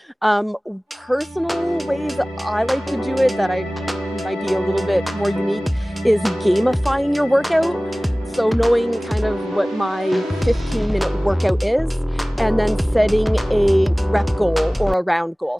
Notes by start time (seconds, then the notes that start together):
0.91 E2 E3 G3 D4, closed hi-hat
1.21 closed hi-hat
1.40 G3 E5
1.50 D4 F#4 G4 B4, clap, closed hi-hat
1.80 closed hi-hat
2.09 closed hi-hat
2.39 closed hi-hat
2.69 clap, closed hi-hat
2.87 D4 F#4 G4 C#5, closed hi-hat
2.98 D4 F#4 G4 B4
3.17 closed hi-hat
3.29 closed hi-hat
3.77 clap
3.88 D4 F#4 G4 B4, clap, closed hi-hat
4.18 closed hi-hat
4.47 D4 F#4 G4 B4, closed hi-hat
4.76 D4 F#4 G4 B4, closed hi-hat
5.07 clap, closed hi-hat
5.25 closed hi-hat
5.36 D4 F#4 G4 B4
5.66 kick, closed hi-hat, riser
5.96 closed hi-hat
6.25 D4 F#4 G4 B4, clap, closed hi-hat
6.56 closed hi-hat
6.73 kick
6.86 closed hi-hat
7.15 closed hi-hat
7.45 clap, closed hi-hat
7.62 D4 F#4 G4 C#5, closed hi-hat
7.74 D4 F#4 G4 B4
7.93 closed hi-hat
8.04 kick, closed hi-hat
8.34 closed hi-hat
8.52 kick, clap
8.63 D4 F#4 G4 B4, clap, closed hi-hat
8.93 closed hi-hat
9.02 closed hi-hat
9.11 kick, closed hi-hat
9.17 closed hi-hat
9.22 D4 F#4 G4 B4
9.52 D4 F#4 G4 B4
10.12 D4 F#4 G4 B4, snare
10.30 mid tom
10.42 E1, kick, closed hi-hat, crash
10.72 snare, closed hi-hat
10.81 snare
10.89 G1, snare
10.96 snare
11.01 D4 F#4 G4 B4, clap, closed hi-hat
11.31 E2
11.40 closed hi-hat
11.49 kick
11.60 closed hi-hat
11.78 E1
11.90 closed hi-hat
12.20 clap, closed hi-hat
12.38 E1 D4 F#4 G4 C#5, closed hi-hat
12.50 D4 F#4 G4 B4
12.67 closed hi-hat
12.79 kick, closed hi-hat
12.97 B1
13.09 E1, snare, closed hi-hat
13.26 B1, kick, clap
13.38 E1 D4 F#4 G4 B4, clap, closed hi-hat
13.68 E2, closed hi-hat
13.86 D2, kick
13.98 D4 F#4 G4 B4, closed hi-hat
14.16 snare
14.27 A1 D4 F#4 G4 B4, kick, closed hi-hat
14.57 clap, closed hi-hat
14.75 E1, closed hi-hat
14.86 D4 F#4 G4 B4, snare